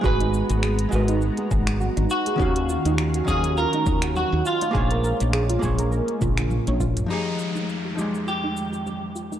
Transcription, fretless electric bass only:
X:1
M:4/4
L:1/16
Q:"Swing 16ths" 1/4=102
K:Fphr
V:1 name="Fretless electric bass" clef=bass
A,,,2 z A,,,2 z A,,,2 z2 A,,,2 z A,,, z2 | E,,2 z E,,2 z E,,2 z2 E,,2 z E,, z2 | B,,,2 z B,,,2 z B,,,2 z2 B,,,2 z B,,,2 z | z16 |]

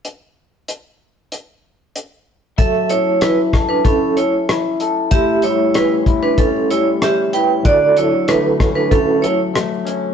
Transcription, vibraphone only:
X:1
M:4/4
L:1/16
Q:1/4=95
K:F#phr
V:1 name="Vibraphone"
z16 | [Ae]2 [Ec]2 [EB] z2 [DB] [CA]2 [Ec] z4 z | [Ge]2 [Ec]2 [EB] z2 [DB] [CA]2 [Ec] z [Ge] z [Bg] z | [Fd]2 [Ec]2 [DB] z2 [DB] [CA]2 [Ec] z4 z |]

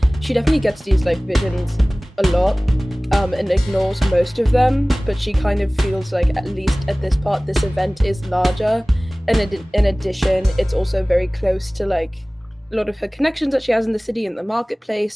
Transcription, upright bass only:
X:1
M:4/4
L:1/8
Q:1/4=135
K:Emix
V:1 name="Upright bass" clef=bass
D,,2 C,, z B,,,2 A,,,2 | E,,, z G,,,2 B,,,2 E,,2 | A,,,4 G,,,2 A,,,2 | B,,,2 A,,,2 B,,,2 C,,2 |
D,,4 A,,,4 | E,,4 B,,,3 A,,,- | A,,,8- | A,,,8 |]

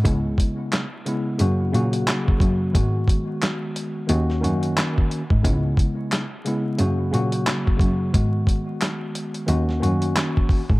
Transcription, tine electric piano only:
X:1
M:4/4
L:1/8
Q:"Swing 16ths" 1/4=89
K:G#m
V:1 name="Tine electric piano"
[C,G,B,E]2 z [C,G,B,E] [C,F,A,F] [C,F,A,F]2 [C,F,A,F] | [D,G,B,F]4 [D,A,CF] [D,A,CF]2 z | [C,G,B,E]2 z [C,G,B,E] [C,F,A,F] [C,F,A,F]2 [C,F,A,F] | [D,G,B,F]4 [D,A,CF] [D,A,CF]2 z |]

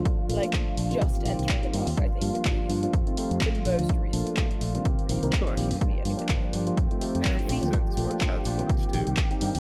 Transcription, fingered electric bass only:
X:1
M:4/4
L:1/16
Q:"Swing 16ths" 1/4=125
K:Bb
V:1 name="Fingered electric bass" clef=bass
z2 B,,, z B,, z B,,, z C, z B,,, C,, z2 G,, E,, | G,, z G,, z G,,, z G,, z F,, z2 F,, z2 B,,, D,, | z2 B,,, z B,, z B,,, z C, z B,,, C,, E,, z B,,, G,, | G,, z G,, z G,,, z G,, z F,, z2 F,, z2 B,,, D,, |
z2 B,,, z B,, z B,,, z C, z B,,, C,, z2 G,, E,, |]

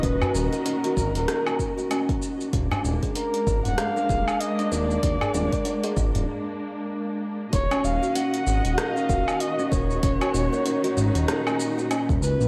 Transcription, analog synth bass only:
X:1
M:4/4
L:1/16
Q:"Swing 16ths" 1/4=96
K:Ebm
V:1 name="Analog synth bass" clef=bass
E,,, z E,,, z3 A,,, E,,, z8 | E,,, z E,,, z3 A,,, E,,, z2 E,,, z3 E,,,2 | E,,, z E,,, z3 A,,, E,,, z8 | E,,, z E,,, z3 A,,, E,,, z2 E,,, z3 E,,,2 |
E,,, z E,,, z3 A,,, E,,, z4 z E,,, D,, B,,, |]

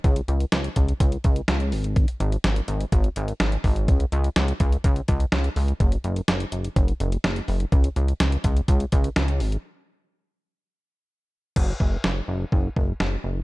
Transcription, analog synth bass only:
X:1
M:4/4
L:1/8
Q:1/4=125
K:C#phr
V:1 name="Analog synth bass" clef=bass
C,, C,, C,, C,, C,, C,, C,, G,,,- | G,,, G,,, G,,, G,,, G,,, G,,, G,,, G,,, | C,, C,, C,, C,, C,, C,, C,, C,, | F,,, F,,, F,,, F,,, F,,, F,,, F,,, F,,, |
C,, C,, C,, C,, C,, C,, C,, G,,, | z8 | F,,, F,,, F,,, F,,, F,,, F,,, F,,, F,,, |]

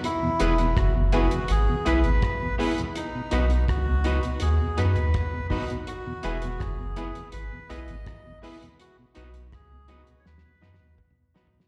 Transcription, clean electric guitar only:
X:1
M:4/4
L:1/8
Q:1/4=82
K:E
V:1 name="Clean electric guitar"
z [B,EGB] z [B,EGB] z [B,EGB] z [B,EGB] | z [B,DFB] z [B,DFB] z [B,DFB] z [B,DFB] | z [B,EGB] z [B,EGB] z [B,EGB] z [B,EGB] | z [B,DFB] z [B,DFB] z [B,DFB] z [B,DFB] |]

